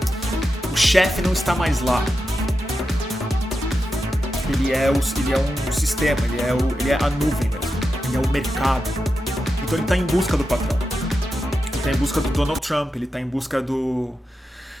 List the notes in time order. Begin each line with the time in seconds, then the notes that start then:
Already playing: A3
0.02 A3 G4, kick, closed hi-hat, cabasa
0.12 A3 A4, closed hi-hat, cabasa
0.22 A1 A3 A#3, open hi-hat, cabasa
0.33 A1 E4 A4, high bongo, cabasa
0.43 A3, kick, snare, closed hi-hat, cabasa
0.53 A3 A4, closed hi-hat, cabasa
0.63 A1 E4, open hi-hat, high bongo, cabasa
0.74 A1 A3, closed hi-hat, cabasa
0.84 A3, kick, closed hi-hat, cabasa
0.94 A3 A4, closed hi-hat, cabasa
1.04 E1 A#3 E4, open hi-hat, high bongo, cabasa
1.15 E1 A3, snare, closed hi-hat, cabasa
1.25 G3 A3, kick, snare, closed hi-hat, cabasa
1.35 A3 G4, closed hi-hat, high bongo, cabasa
1.46 C2 A3, open hi-hat, cabasa
1.56 C2 A3, closed hi-hat, cabasa
1.66 A3 A4, kick, closed hi-hat, cabasa
1.76 A3 A4, closed hi-hat, high bongo, cabasa
1.87 A#1 A3 A#3, open hi-hat, cabasa
1.97 A#1 G4 A4, closed hi-hat, cabasa
2.07 A3, kick, snare, closed hi-hat, high bongo, cabasa
2.17 A3 A4, closed hi-hat, cabasa
2.28 A1 E4, open hi-hat, cabasa
2.38 A1 A3, closed hi-hat, cabasa
2.48 A3, kick, closed hi-hat, high bongo, cabasa
2.59 A3 A4, closed hi-hat, cabasa
2.69 C2 A#3 G4, open hi-hat, cabasa
2.79 C2 A3, closed hi-hat, high bongo, cabasa
2.90 G3 A3, kick, snare, closed hi-hat, cabasa
3.00 A3 A4, closed hi-hat, cabasa
3.10 A2 A3, open hi-hat, cabasa
3.20 A2 A3, closed hi-hat, high bongo, cabasa
3.31 A3 G4, kick, closed hi-hat, cabasa
3.41 A3 A4, closed hi-hat, cabasa
3.51 A1 A3 A#3, open hi-hat, high bongo, cabasa
3.61 A1 E4 A4, closed hi-hat, cabasa
3.71 A3, kick, snare, closed hi-hat, cabasa
3.82 A3 A4, closed hi-hat, cabasa
3.92 A1 E4, open hi-hat, high bongo, cabasa
4.02 A1 A3, closed hi-hat, cabasa
4.13 A3, kick, closed hi-hat, cabasa
4.22 A3 A4, closed hi-hat, high bongo, cabasa
4.33 E1 A#3 E4, open hi-hat, cabasa
4.43 E1 A3, snare, closed hi-hat, cabasa
4.53 G3 A3, kick, snare, closed hi-hat, cabasa
4.64 A3 G4, closed hi-hat, high bongo, cabasa
4.74 C2 A3, open hi-hat, cabasa
4.85 C2 A3, closed hi-hat, cabasa
4.95 A3 A4, kick, closed hi-hat, high bongo, cabasa
5.05 A3 A4, closed hi-hat, cabasa
5.16 A#1 A3 A#3, open hi-hat, cabasa
5.26 A#1 G4 A4, closed hi-hat, cabasa
5.35 A3, kick, snare, closed hi-hat, high bongo, cabasa
5.46 A3 A4, closed hi-hat, cabasa
5.57 A1 E4, open hi-hat, cabasa
5.67 A1 A3, closed hi-hat, high bongo, cabasa
5.77 A3, kick, closed hi-hat, swell, cabasa
5.87 A3 A4, closed hi-hat, cabasa
5.98 G1 D4 E4, open hi-hat, cabasa
6.08 G1 A3, closed hi-hat, high bongo, cabasa
6.18 A3, kick, snare, closed hi-hat, cabasa
6.29 A3 D4, closed hi-hat, cabasa
6.39 C2 A3 A#3, open hi-hat, high bongo, cabasa
6.49 C2 A3 A#3, closed hi-hat, cabasa
6.59 A3 G4 A4, kick, closed hi-hat, cabasa
6.70 A3 A4, closed hi-hat, cabasa
6.80 A1 A3 A#3, open hi-hat, cabasa
6.90 A1 E4 A4, closed hi-hat, high bongo, cabasa
7.00 A3, kick, snare, closed hi-hat, cabasa
7.11 A3 A4, closed hi-hat, cabasa
7.21 A1 E4, open hi-hat, high bongo, cabasa
7.31 A1 A3, closed hi-hat, cabasa
7.42 A3, kick, closed hi-hat, cabasa
7.51 A3 A4, closed hi-hat, cabasa
7.62 E1 A#3 E4, open hi-hat, high bongo, cabasa
7.72 E1 A3, snare, closed hi-hat, cabasa
7.83 G3 A3, kick, snare, closed hi-hat, cabasa
7.93 A3 G4, closed hi-hat, high bongo, cabasa
8.03 C2 A3, open hi-hat, cabasa
8.13 C2 A3, closed hi-hat, cabasa
8.23 A3 A4, kick, closed hi-hat, cabasa
8.34 A3 A4, closed hi-hat, high bongo, cabasa
8.44 A#1 A3 A#3, open hi-hat, cabasa
8.55 A#1 G4 A4, cabasa
8.65 A3, kick, snare, closed hi-hat, high bongo, cabasa
8.75 A3 A4, closed hi-hat, cabasa
8.85 A1 E4, open hi-hat, cabasa
8.95 A1 A3, closed hi-hat, cabasa
9.06 A3, kick, closed hi-hat, high bongo, cabasa
9.16 A3 A4, closed hi-hat, cabasa
9.27 C2 A#3 G4, open hi-hat, cabasa
9.36 C2 A3, closed hi-hat, high bongo, cabasa
9.47 G3 A3, kick, snare, closed hi-hat, cabasa
9.57 A3 A4, closed hi-hat, cabasa
9.68 A2 A3, open hi-hat, cabasa
9.77 A2 A3, closed hi-hat, high bongo, cabasa
9.88 A3 G4 A4, kick, closed hi-hat, cabasa
9.98 A3 A4, closed hi-hat, cabasa
10.09 A1 A3 A#3, open hi-hat, high bongo, cabasa
10.19 A1 G4 A4, closed hi-hat, cabasa
10.29 A3, kick, snare, closed hi-hat, cabasa
10.39 A3 A4, closed hi-hat, cabasa
10.50 A1 E4, open hi-hat, high bongo, cabasa
10.60 A1 A3, closed hi-hat, cabasa
10.70 A3, kick, closed hi-hat, cabasa
10.80 A3 A4, closed hi-hat, high bongo, cabasa
10.91 E1 A#3 G4, open hi-hat, cabasa
11.01 E1 A3, snare, closed hi-hat, cabasa
11.11 G3 A3, kick, snare, closed hi-hat, cabasa
11.22 A3 A4, closed hi-hat, high bongo, cabasa
11.32 C2 A3, open hi-hat, cabasa
11.42 C2 A3, closed hi-hat, cabasa
11.52 A3 G4, kick, closed hi-hat, high bongo, cabasa
11.63 A3 A4, closed hi-hat, cabasa
11.73 A#1 A3 A#3, open hi-hat, cabasa
11.83 A#1 E4 A4, closed hi-hat, cabasa
11.94 A3, kick, snare, closed hi-hat, high bongo, cabasa
12.04 A3 A4, closed hi-hat, cabasa
12.14 A1 E4, open hi-hat, cabasa
12.24 A1 A3, closed hi-hat, high bongo, cabasa
12.35 A3, kick, closed hi-hat, cabasa
12.45 A3 A4, closed hi-hat, cabasa
12.55 G1 A#3 D4, open hi-hat, zap, cabasa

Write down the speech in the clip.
O chefe não está mais lá ele é, o, ele é um sistema, ele é, o, ele é a nuvem mesmo. Ele é o mercado. Então ele está em busca do patrão. Ele está em busca do Donald Trump, ele está em busca do,